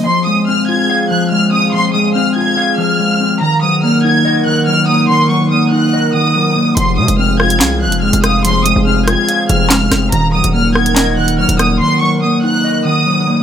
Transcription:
<<
  \new Staff \with { instrumentName = "Violin section" } { \time 4/4 \key f \phrygian \tempo 4 = 143 c'''8 ees'''8 f'''8 aes'''4 ges'''8 f'''8 ees'''8 | c'''8 ees'''8 f'''8 aes'''4 f'''4. | bes''8 ees'''8 f'''8 aes'''4 ges'''8 f'''8 ees'''8 | c'''8 des'''8 ees'''8 ges'''4 ees'''4. |
c'''8 ees'''8 f'''8 aes'''4 ges'''8 f'''8 ees'''8 | c'''8 ees'''8 f'''8 aes'''4 f'''4. | bes''8 ees'''8 f'''8 aes'''4 ges'''8 f'''8 ees'''8 | c'''8 des'''8 ees'''8 ges'''4 ees'''4. | }
  \new Staff \with { instrumentName = "Analog synth pad" } { \time 4/4 \key f \phrygian <f c' aes' f''>1~ | <f c' aes' f''>1 | <ees ees' bes' ges''>1~ | <ees ees' bes' ges''>1 |
<f c' aes' f''>1~ | <f c' aes' f''>1 | <ees ees' bes' ges''>1~ | <ees ees' bes' ges''>1 | }
  \new Staff \with { instrumentName = "Clean electric guitar" } { \time 4/4 \key f \phrygian f8 aes8 c'8 f'8 f''8 f8 aes8 c'8 | f8 aes8 c'8 f'8 f''8 f8 aes8 c'8 | ees8 ges8 bes8 ees'8 ees''8 ees8 ges8 bes8 | ees8 ges8 bes8 ees'8 ees''8 ees8 ges8 bes8 |
f8 aes8 c'8 f'8 f''8 f8 aes8 c'8 | f8 aes8 c'8 f'8 f''8 f8 aes8 c'8 | ees8 ges8 bes8 ees'8 ees''8 ees8 ges8 bes8 | ees8 ges8 bes8 ees'8 ees''8 ees8 ges8 bes8 | }
  \new Staff \with { instrumentName = "808-style bass" } { \clef bass \time 4/4 \key f \phrygian r1 | r1 | r1 | r1 |
f,,8 c16 f,,4~ f,,16 c,8~ c,32 f,,8~ f,,32 f,,8.~ | f,,8. f,,4 r8. f,,4 f,,8 | ees,,8. ees,,2~ ees,,8 ees,,8. | r1 | }
  \new DrumStaff \with { instrumentName = "Drums" } \drummode { \time 4/4 r4 r4 r4 r4 | r4 r4 r4 r4 | r4 r4 r4 r4 | r4 r4 r4 r4 |
hh8. hh16 r8 ss16 hh16 <hc hh sn>8. hh16 r16 hh16 <hh ss>8 | hh8 hh8 r8 <hh ss>8 hh8 hh8 <hc sn>8 <hh ss sn>8 | hh8. hh16 r8 ss16 hh16 <hc hh sn>8. hh16 r16 hh16 <hh ss>8 | r4 r4 r4 r4 | }
>>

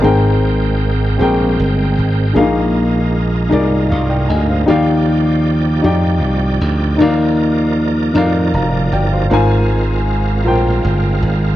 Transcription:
<<
  \new Staff \with { instrumentName = "Upright piano" } { \time 6/8 \key aes \lydian \tempo 4. = 52 << { ees''16 r2 r8. | r2 f''16 <d'' g''>16 <ees'' aes''>16 <c'' f''>16~ | <c'' f''>16 r2 r8. | r2 <f'' bes''>8 <d'' g''>16 <c'' f''>16~ |
<c'' f''>16 r2 r8. | } \\ { <c' aes' bes' g''>4 r8 <c' aes' bes' g''>4 r8 | <d' ees' aes' bes' f''>4 r8 <ees' aes' bes' d''>4 r8 | <ees' g' d'' f''>4 r8 <ees' g' d'' g''>4 r8 | <ees' bes' d'' f''>4 r8 <ees' bes' d'' f''>4 r8 |
<f' bes' c'' aes''>4 r8 <f' bes' c'' g''>4 r8 | } >> }
  \new Staff \with { instrumentName = "Upright piano" } { \clef bass \time 6/8 \key aes \lydian aes,4. r4. | bes,4. r4. | ees4. r4. | ees4. r4. |
aes,4. r4. | }
  \new Staff \with { instrumentName = "Tonewheel organ" } { \time 6/8 \key aes \lydian << { bes'2.~ | bes'2. | g'2. | bes'2.~ |
bes'2. | } \\ { <c' g''>2. | <ees' f'>2. | d''2.~ | d''2. |
<c' f'>2. | } >> }
  \new Staff \with { instrumentName = "Tonewheel organ" } { \clef bass \time 6/8 \key aes \lydian aes2.~ | aes2. | f2. | f2. |
aes2. | }
  \new Staff \with { instrumentName = "Slap bass" } { \clef bass \time 6/8 \key aes \lydian aes,,4. bes,,8 g,,8 aes,,8 | bes,,4. c,8 c,8 d,8 | ees,4. f,8 c,8 d,8 | ees,4. f,8 f,,8 g,,8 |
aes,,4. bes,,8 g,,8 aes,,8 | }
>>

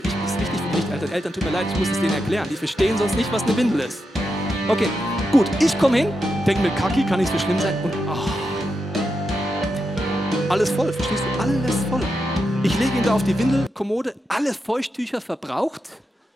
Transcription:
<<
  \new Staff \with { instrumentName = "Electric slide guitar" } { \time 4/4 \key g \major \tempo 4 = 88 r1 | r1 | e''4 g''4 g''8 e''8 d''8 g'8~ | g'8 r8 f''4 d''8 bes'8 b'4~ |
b'2 r2 | }
  \new Staff \with { instrumentName = "Distorted electric guitar" } { \clef bass \time 4/4 \key g \major g,8 f,8 g,8 r8 g,8 g8 g,8 r8 | g,8 f,8 g,8 r8 g,8 g8 bes,8 g,8 | <g, d g>8 <g, d>8 <g, d>8 <g, d g>8 <g, d>8 <g, d g>8 <g, d>8 <g, d>8 | <g, d g>8 <g, d>8 <g, d>8 <g, d g>8 <g, d>8 <g, d g>8 <g, d>8 <g, d>8 |
<c g c'>8 <c g>8 <c g>8 <c g c'>8 <c g>8 <c g c'>8 <c g>8 <c g>8 | }
  \new Staff \with { instrumentName = "Overdriven electric guitar" } { \clef bass \time 4/4 \key g \major g,8 f,8 g,8 r8 g,8 g8 g,8 r8 | g,8 f,8 g,8 r8 g,8 g8 bes,8 g,8 | <g, d g>8 <g, d>8 <g, d>8 <g, d g>8 <g, d>8 <g, d g>8 <g, d>8 <g, d>8 | <g, d g>8 <g, d>8 <g, d>8 <g, d g>8 <g, d>8 <g, d g>8 <g, d>8 <g, d>8 |
<c e g>8 <c e>8 <c e>8 <c e g>8 <c e>8 <c e g>8 <c e>8 <c e>8 | }
  \new Staff \with { instrumentName = "Picked electric bass" } { \clef bass \time 4/4 \key g \major g,,8 f,,8 g,,8 r8 g,,8 g,8 g,,8 r8 | g,,8 f,,8 g,,8 r8 g,,8 g,8 bes,,8 g,,8 | g,,4. b,,8 g,8 g,,4. | g,,4. g,,8 g,,8 g,,8 r4 |
c,4. e,8 c8 c,4. | }
  \new DrumStaff \with { instrumentName = "Drums" } \drummode { \time 4/4 <bd cymr>8 <bd cymr>8 <cymr sn>8 cymr8 <bd cymr>8 <bd cymr>8 <cymr sn>8 cymr8 | <bd cymr>8 <bd cymr>8 <cymr sn>8 cymr8 <bd cymr>8 <bd cymr>8 <cymr sn>8 <bd cymr>8 | <bd cymr>8 cymr8 <cymr sn>8 <bd cymr>8 <bd cymr>8 <bd cymr>8 <cymr sn>8 cymr8 | <bd cymr>8 cymr8 <cymr sn>8 <bd cymr>8 <bd cymr>8 <bd cymr>8 <cymr sn>8 cymr8 |
<bd cymr>8 cymr8 <cymr sn>8 <bd cymr>8 <bd cymr>8 <bd cymr>8 <cymr sn>8 cymr8 | }
>>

